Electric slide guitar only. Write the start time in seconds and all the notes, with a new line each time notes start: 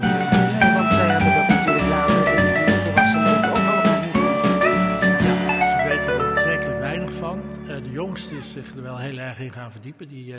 2.27 E5
2.38 D5
2.55 E5
2.67 D5
4.61 E5
5.02 D5
5.49 A5
5.61 F#5
5.79 E5
5.91 D5
6.08 B4
6.20 A4
6.37 D5